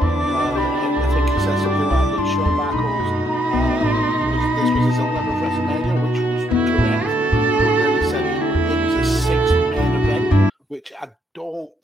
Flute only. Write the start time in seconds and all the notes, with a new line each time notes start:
0.03 D6
0.58 B5
1.12 C6
1.65 D6
2.18 C6
2.73 B5
3.27 B5
3.81 C6
4.35 B5
4.90 A5